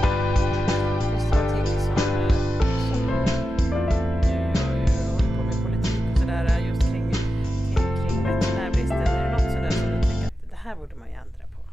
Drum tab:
CC |----------------|x---------------|----------------|----------------|
HH |x-x-x-x-x-x-x-o-|--x-x-x-x-x-x-o-|x-x-x-x-x-x-x-o-|x-x-x-x-x-x-x-o-|
SD |---oo-------o---|----o-------o---|----o-------o---|----o-------o---|
BD |o-o-----o-----o-|o-----o-o-o---o-|o-----o-o-o-----|o-----o-o-o---o-|